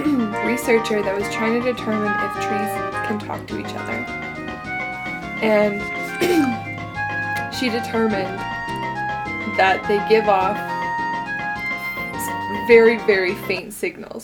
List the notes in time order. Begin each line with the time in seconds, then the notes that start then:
Already playing: A#4 D5 F5
0.04 A#1 F3 G#3 D4 F4, kick, closed hi-hat
0.18 A#4 D5 F5, cross-stick
0.31 F4 G#4 A#4 D5 F5, closed hi-hat
0.45 G3 D4 F4 A#4 D5 F5, kick, cross-stick, closed hi-hat
0.61 D#2 D#3 D4 D#4 G4 A#4 D5 D#5, kick, closed hi-hat
0.76 G4 D5 D#5, cross-stick
0.89 G3 D4 F4, muted cavaquinho stroke, closed hi-hat
1.03 kick, cross-stick, closed hi-hat
1.19 A#2 D#3 G3 D4 F4 G4 A#4 D5 D#5 F5, kick, closed hi-hat
1.34 G4 D5 D#5, cross-stick
1.47 D4 G4 D5 D#5, closed hi-hat
1.60 G4 D5 D#5, kick, cross-stick
1.77 A#1 D#3 G3 D4 F4 G4 D5 D#5, kick, closed hi-hat
1.91 G4 D5 D#5, cross-stick, closed hi-hat
2.05 G#4 G#5, muted cavaquinho stroke, closed hi-hat
2.18 G4 D5 D#5, kick, cross-stick
2.35 A1 G3 D4 F4 G4 D5 D#5 G5, kick, closed hi-hat
2.49 G4 D5 D#5, cross-stick
2.62 D4 G4 D5 D#5, closed hi-hat
2.75 F#3 C4 D#4 G4 D5 D#5, kick, cross-stick
2.92 G#1 G#2 D#4 G#4 C5 D#5 F#5 G#5, kick, closed hi-hat
3.06 G#4 C5 F#5, cross-stick
3.19 F#3 C4 D#4, muted cavaquinho stroke, closed hi-hat
3.33 F#3 C4 D#4, kick, cross-stick
3.49 G#2 D#3 F#3 C4 D#4 G#4 C5 F#5, kick, closed hi-hat
3.64 F#3 C4 D#4 G#4 C5 F#5, cross-stick, closed hi-hat
3.76 D#4 G#4 C5 F5 F#5, closed hi-hat
3.90 G#4 C5 F#5, kick, cross-stick
4.06 D#2 G#2 F#3 C4 D#4 G#4 C5 F#5, kick, closed hi-hat
4.22 G#4 C5 F#5, cross-stick
4.34 F#3 C4 D#4 D#5, muted cavaquinho stroke, closed hi-hat
4.47 G#4 C5 F#5, kick, cross-stick
4.64 C2 D#3 F#3 C4 D#4 F#5, kick, closed hi-hat
4.79 G#4 C5 F#5, cross-stick
4.92 D#4 G#4 C5 F#5, closed hi-hat
5.05 F3 C4 D#4 G#4 C5 F#5, kick, cross-stick, closed hi-hat
5.21 C#2 C#3 F4 C5 C#5 F5, kick, closed hi-hat
5.36 C5 C#5 F5, cross-stick
5.49 F3 C4 D#4, muted cavaquinho stroke, closed hi-hat
5.63 kick, cross-stick, closed hi-hat
5.79 G#2 C#3 F4 C5 C#5 F5, kick, closed hi-hat
5.94 F3 C4 D#4 C5 C#5 F5, cross-stick
6.07 F4 C5 C#5 F5 G5, closed hi-hat
6.20 F3 C4 D#4 C5 C#5 F5, kick, cross-stick
6.36 G#1 C#3 F4 C5 C#5 F5, kick, closed hi-hat
6.52 C5 C#5 F5, cross-stick, closed hi-hat
6.65 F3 C4 D#4 F5, muted cavaquinho stroke, closed hi-hat
6.78 C5 C#5 F5, kick, cross-stick
6.94 G#1 G#2 G#5, kick, closed hi-hat
7.09 F3 C4 D#4 C5 C#5 F5, cross-stick
7.22 F4 C5 C#5 F5, closed hi-hat
7.35 F3 A#3 C#4 C5 C#5 F5, kick, cross-stick
7.52 G1 G2 G4 A#4 C#5 F5 G5, kick, closed hi-hat
7.67 A#4 C#5 F5, cross-stick
7.80 F3 A#3 C#4, muted cavaquinho stroke, closed hi-hat
7.94 kick, cross-stick
8.09 A#1 G2 F3 A#3 C#4 G4 A#4 C#5 F5, kick, closed hi-hat
8.25 A#4 C#5 F5, cross-stick, closed hi-hat
8.37 G4 A#4 C#5 F5 A#5, closed hi-hat
8.51 A#4 C#5 F5, kick, cross-stick
8.67 C2 C3 G3 A#3 E4 A#4 C5 E5, kick, closed hi-hat
8.82 A#4 C5 E5, cross-stick
8.95 G#5, muted cavaquinho stroke, closed hi-hat
9.08 A#4 C5 E5, kick, cross-stick
9.25 G2 G3 A#3 E4 C6, kick, closed hi-hat
9.40 A#4 C5 E5, cross-stick
9.52 E4 A#4 C5 E5, closed hi-hat
9.66 C4 D#4 G#4 A#4 C5 E5, kick, cross-stick, closed hi-hat
9.82 F2 F3 D#4 G#4 C5 F5 G#5, kick, closed hi-hat
9.97 G#4 C5 F5, cross-stick
10.10 C4 D#4 G#4, muted cavaquinho stroke, closed hi-hat
10.24 kick, cross-stick, closed hi-hat
10.40 C3 F3 C4 D#4 G#4 C5 F5, kick, closed hi-hat
10.55 G#4 C5 F5, cross-stick
10.67 C4 D#4 G#4 C5 F5 A#5, closed hi-hat
10.81 G#4 C5 F5, kick, cross-stick
10.97 C2 F3 C4 D#4 G#4 C5 F5, kick, closed hi-hat
11.13 G#4 C5 F5, cross-stick, closed hi-hat
11.25 G#5, muted cavaquinho stroke, closed hi-hat
11.39 G#4 C5 F5, kick, cross-stick
11.55 C2 C3 C4 D#4 G#4 C6, kick, closed hi-hat
11.70 G#4 C5 F5, cross-stick
11.83 D#4 G#4 C5 F5, closed hi-hat
11.96 F3 A#3 C#4 G#4 C5 F5, kick, cross-stick
12.12 G2 G4 A#4 C#5 F5 A#5, kick, closed hi-hat
12.28 A#4 C#5 F5, cross-stick
12.41 muted cavaquinho stroke, closed hi-hat
12.54 F3 A#3 C#4, kick, cross-stick
12.70 C#2 G2 G4 A#4 C#5 F5, kick, closed hi-hat
12.85 A#4 C#5 F5, cross-stick, closed hi-hat
12.97 F3 A#3 C#4 G4 A#4 C#5 F5, closed hi-hat
13.10 A#4 C#5 F5, kick, cross-stick
13.27 C2 C3 G3 A#3 E4 A#4 C5 E5, kick, closed hi-hat
13.42 A#4 C5 E5, cross-stick
13.55 muted cavaquinho stroke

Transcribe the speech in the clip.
researcher that was trying to determine if trees can talk to each other. And she determined that they give off very, very faint signals.